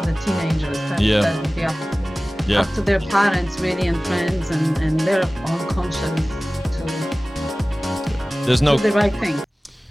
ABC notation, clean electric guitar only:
X:1
M:4/4
L:1/16
Q:"Swing 16ths" 1/4=127
K:Db
V:1 name="Clean electric guitar"
z [EGAd]2 z2 [EGAc] [DFAc]3 z [DFAe]2 z [DFAd] [FGBd]2 | z [FGBd]2 z2 [FGBc]3 z2 [EGBd]2 z [EGBe]2 z | z [EGAd]2 z2 [EGAc] [DFAc]3 z [DFAd]2 z [DFAc] [FGBd]2 | z [FGBd]2 z2 [FGBd]3 z2 [EGBd]2 z [EGBd]2 z |
z [EGAd]2 z2 [EGAB] [DFAc]3 z [DFAc]2 z [DFAc] [FGBd]2 |]